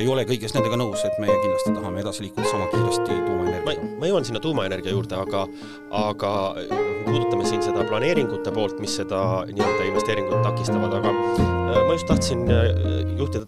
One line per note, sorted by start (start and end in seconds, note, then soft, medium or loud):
0.00 0.14 A3 medium
0.00 0.57 F4 soft
0.00 0.57 G#4 medium
0.56 1.22 F2 medium
0.56 0.92 C5 medium
0.93 1.28 D#5 medium
1.28 2.01 C5 loud
1.66 2.31 A3 medium
1.66 2.70 D#4 soft
2.37 2.73 G#4 medium
2.37 2.72 C5 medium
2.73 3.39 A#2 medium
2.73 3.07 F4 medium
2.73 3.09 A#4 medium
3.09 3.46 F4 medium
3.09 3.45 G#4 medium
3.46 4.91 G#4 loud
3.82 4.47 A#3 medium
4.19 4.54 D4 soft
4.54 5.60 D4 soft
4.90 5.56 A#2 medium
5.26 6.70 G#4 soft
5.62 7.02 D4 soft
5.97 6.63 A#3 medium
6.35 6.71 D5 medium
6.71 7.07 G#4 medium
6.71 7.06 C5 medium
7.06 7.71 A#2 medium
7.06 7.42 F4 medium
7.06 7.43 A#4 medium
7.44 7.79 F4 medium
7.44 7.80 G#4 medium
7.80 9.24 A#4 medium
8.15 8.80 A#3 medium
8.15 8.50 D4 soft
8.51 8.85 D4 soft
8.86 11.34 D4 soft
9.22 9.87 A#2 medium
9.59 9.94 G#4 medium
9.59 9.95 C5 medium
9.95 10.30 G#4 medium
9.95 10.30 C5 loud
10.31 10.67 A#2 medium
10.31 10.67 G#4 medium
10.31 10.67 C5 medium
10.67 11.02 G#2 medium
10.67 11.02 F4 medium
10.67 11.03 A#4 medium
11.03 11.39 G2 medium
11.03 11.38 F4 medium
11.03 11.38 A#4 medium
11.38 12.06 F2 loud
11.38 12.04 F2 medium
11.38 11.75 F4 medium
11.38 11.75 A#4 medium
11.75 13.19 C5 loud
12.10 12.43 F2 loud
12.10 12.48 D#4 soft
12.46 13.40 F2 medium
12.46 13.12 A3 medium
12.46 12.84 D#4 soft
12.84 13.40 D#4 soft
13.20 13.40 C5 soft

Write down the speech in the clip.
ei ole kõiges nendega nõus, et meie kindlasti tahame edasi liikuda sama kiiresti tuumaenergiaga. ma jõuan sinna tuumaenergia juurde, aga aga noh, me puudutame siin seda planeeringute poolt, mis seda nii-öelda investeeringuid takistavad, aga äh, ma just tahtsin äh, juhtida